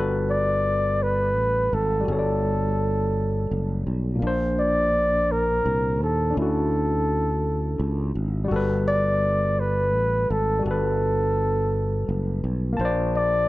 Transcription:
Already playing: fretless electric bass G1, tine electric piano G3 F#4 A4
0.00 tine electric piano B4
0.30 flugelhorn D5
1.03 flugelhorn B4
1.37 fretless electric bass A1
1.73 fretless electric bass G#1, flugelhorn A4
2.00 tine electric piano G3 F#4
2.08 fretless electric bass G1, tine electric piano A4, flugelhorn A4
2.12 tine electric piano C#5
2.19 tine electric piano D5
3.51 fretless electric bass F#1
3.87 fretless electric bass B1
4.15 tine electric piano A#2
4.19 fretless electric bass A#1, tine electric piano A#3 D4
4.27 tine electric piano C5
4.60 flugelhorn D5
5.31 flugelhorn A#4
5.66 fretless electric bass C2
6.02 fretless electric bass D#2, flugelhorn A4
6.30 tine electric piano C#4 D4
6.37 fretless electric bass D2, tine electric piano E4, flugelhorn A4
6.42 tine electric piano F#4
7.80 fretless electric bass C#2
8.15 fretless electric bass G#1
8.44 tine electric piano G3 F#4
8.51 fretless electric bass G1, tine electric piano A4
8.56 tine electric piano B4
8.87 flugelhorn D5
9.60 flugelhorn B4
9.94 fretless electric bass A1
10.30 fretless electric bass G#1, flugelhorn A4
10.59 tine electric piano G3 F#4
10.66 fretless electric bass G1, flugelhorn A4, tine electric piano A4
10.71 tine electric piano B4
12.09 fretless electric bass F#1
12.44 fretless electric bass B1
12.73 tine electric piano A#3
12.77 fretless electric bass A#1, tine electric piano A5
12.81 tine electric piano C5
12.85 tine electric piano D5
13.17 flugelhorn D5

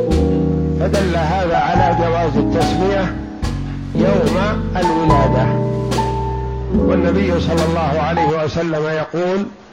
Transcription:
Already playing: grand piano F3 G#3 B3 D4 F4 G#4 A#4 B4 F5
0.07 upright bass D#2, grand piano D#3 F#3, brush sweep, snare
0.14 grand piano A#3 C#4
0.93 snare, hi-hat pedal
1.50 grand piano F#5, muted upright bass stroke
1.74 upright bass A#1, grand piano G5, brush sweep
1.78 grand piano G#5
2.34 grand piano G#3 C#4 D#4
2.59 grand piano F#5, snare, hi-hat pedal
3.17 muted upright bass stroke
3.42 upright bass F#1, brush sweep, snare
3.95 grand piano E3 G#3
4.00 grand piano A3
4.05 grand piano B3
4.26 snare, hi-hat pedal
4.81 grand piano A5, muted upright bass stroke, snare
5.03 grand piano D#3
5.08 upright bass B1, grand piano G3 B5, brush sweep, snare
5.12 grand piano A3 D4
5.91 snare, hi-hat pedal
5.98 grand piano A5
6.70 grand piano F#3 G#3
6.74 upright bass E2, brush sweep
6.78 grand piano B3 C#4
7.57 snare, hi-hat pedal
8.17 grand piano G#5

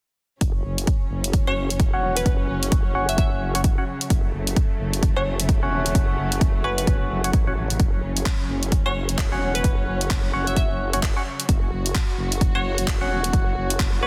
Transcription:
0.41 wobble bass F#1, string section C#3 F#3 C#4, kick, closed hi-hat
0.64 wobble bass F#1
0.78 closed hi-hat
0.87 kick, closed hi-hat
1.10 wobble bass F#1
1.24 closed hi-hat
1.33 kick, closed hi-hat
1.47 wobble bass F#1, synth stab C#4 F#4 C#5 F#5, synth pluck C#5
1.70 closed hi-hat
1.80 kick, closed hi-hat
1.93 wobble bass E1, synth stab C#4 F#4 C#5 F#5
2.17 synth pluck B4, closed hi-hat
2.26 wobble bass F#1, kick, closed hi-hat
2.49 wobble bass F#1
2.63 closed hi-hat
2.72 wobble bass F#1, kick, closed hi-hat
2.95 wobble bass F#1, synth stab C#4 F#4 C#5 F#5
3.09 synth pluck E5, closed hi-hat
3.18 synth pluck E5, kick, closed hi-hat
3.32 wobble bass F#1
3.55 synth stab C#4 F#4 C#5 F#5, closed hi-hat
3.64 kick, closed hi-hat
3.78 synth stab C#4 F#4 C#5 F#5
4.01 closed hi-hat
4.10 wobble bass F#1, string section A3, kick, closed hi-hat
4.33 wobble bass F#1
4.47 closed hi-hat
4.56 kick, closed hi-hat
4.80 wobble bass F#1
4.93 closed hi-hat
5.03 kick, closed hi-hat
5.17 wobble bass F#1, synth stab C#4 F#4 C#5 F#5, synth pluck C#5
5.40 closed hi-hat
5.49 kick, closed hi-hat
5.63 wobble bass E1, synth stab C#4 F#4 C#5 F#5
5.86 closed hi-hat
5.95 wobble bass F#1, kick, closed hi-hat
6.18 wobble bass F#1
6.32 closed hi-hat
6.41 wobble bass F#1, kick, closed hi-hat
6.64 wobble bass F#1, synth stab C#4 F#4 C#5 F#5, synth pluck B4
6.78 synth pluck B4, closed hi-hat
6.87 wobble bass G1, kick, closed hi-hat
7.01 wobble bass F#1
7.10 wobble bass F#1
7.24 synth stab C#4 F#4 C#5 F#5, closed hi-hat
7.33 wobble bass A1, kick, closed hi-hat
7.47 synth stab C#4 F#4 C#5 F#5
7.70 closed hi-hat
7.80 wobble bass F#1, string section C#4, kick, closed hi-hat
8.03 wobble bass F#1
8.17 closed hi-hat
8.26 kick, clap, closed hi-hat
8.49 wobble bass F#1
8.63 closed hi-hat
8.72 kick, closed hi-hat
8.86 wobble bass F#1, synth stab C#4 F#4 C#5 F#5, synth pluck C#5
9.09 closed hi-hat
9.18 kick, clap, closed hi-hat
9.32 wobble bass E1, synth stab C#4 F#4 C#5 F#5
9.55 synth pluck B4, closed hi-hat
9.64 wobble bass F#1, kick, closed hi-hat
9.87 wobble bass F#1
10.01 closed hi-hat
10.10 wobble bass F#1, kick, clap, closed hi-hat
10.33 wobble bass F#1, synth stab C#4 F#4 C#5 F#5
10.47 synth pluck E5, closed hi-hat
10.56 synth pluck E5, kick, closed hi-hat
10.70 wobble bass F#1
10.93 synth stab C#4 F#4 C#5 F#5, closed hi-hat
11.03 kick, clap, closed hi-hat
11.16 synth stab C#4 F#4 C#5 F#5
11.40 closed hi-hat
11.49 wobble bass F#1, string section F#4, kick, closed hi-hat
11.72 wobble bass F#1
11.86 closed hi-hat
11.95 kick, clap, closed hi-hat
12.18 wobble bass F#1
12.32 closed hi-hat
12.41 kick, closed hi-hat
12.55 wobble bass F#1, synth stab C#4 F#4 C#5 F#5, synth pluck C#5
12.78 closed hi-hat
12.87 kick, clap, closed hi-hat
13.01 wobble bass E1, synth stab C#4 F#4 C#5 F#5
13.24 closed hi-hat
13.33 wobble bass F#1, kick, closed hi-hat
13.56 wobble bass F#1
13.70 closed hi-hat
13.80 wobble bass F#1, kick, clap, closed hi-hat
14.03 wobble bass F#1, synth stab C#4 F#4 C#5 F#5, synth pluck B4

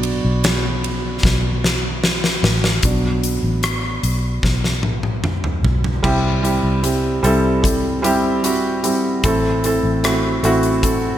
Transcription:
Already playing: fingered electric bass B1, felt piano F#3 B3 D4 F#4 D5
0.03 ride
0.25 fingered electric bass B1
0.44 snare, ride
0.84 ride
1.23 fingered electric bass B1, kick, snare
1.64 snare
2.04 snare
2.24 snare
2.43 fingered electric bass A1, snare
2.64 snare
2.83 fingered electric bass B1, felt piano F#3 B3 D4, kick, closed hi-hat
3.23 closed hi-hat
3.43 fingered electric bass A1
3.63 cross-stick, closed hi-hat
4.03 fingered electric bass B1, closed hi-hat
4.43 fingered electric bass B1, kick, snare
4.64 snare
4.83 high tom
5.03 high tom
5.24 mid tom
5.44 mid tom
5.63 fingered electric bass B1, floor tom
5.84 floor tom
6.03 fingered electric bass C2, felt piano C3 G3 C4 E4 G4, kick, crash
6.42 felt piano G3 C4 E4 G4, closed hi-hat
6.63 fingered electric bass C2
6.83 felt piano G3 C4 E4 G4, closed hi-hat
7.23 fingered electric bass C2, felt piano G3 C4 E4 A4, closed hi-hat
7.62 felt piano G3 C4 E4 A4, kick, closed hi-hat
8.02 felt piano G3 C4 E4 G4, closed hi-hat
8.43 felt piano G3 C4 E4 F#4, closed hi-hat
8.83 felt piano G3 C4 E4 G4, closed hi-hat
9.23 fingered electric bass A1, felt piano A2 A3 C4 E4 A4, kick, closed hi-hat
9.64 felt piano A3 C4 E4 A4, closed hi-hat
9.83 fingered electric bass A1
10.03 felt piano A3 C4 E4 F#4, cross-stick, closed hi-hat
10.43 fingered electric bass A1, felt piano A3 C4 E4 F#4, closed hi-hat
10.63 closed hi-hat
10.82 felt piano A3 C4 E4 A4, kick, closed hi-hat

